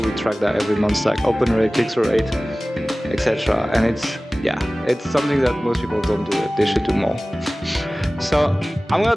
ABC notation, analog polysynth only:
X:1
M:4/4
L:1/16
Q:1/4=105
K:Ddor
V:1 name="Analog polysynth"
[G,G]2 z [A,A] [A,A]2 z4 [F,F] z4 z | z16 | [G,G]2 z [A,A] [A,A]2 z4 [G,G] z4 z | z16 |]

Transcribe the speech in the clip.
we track that every month, like open rate, click through rate, etc. And it's yeah, it's something that most people don't do it. They should do more. so I'm going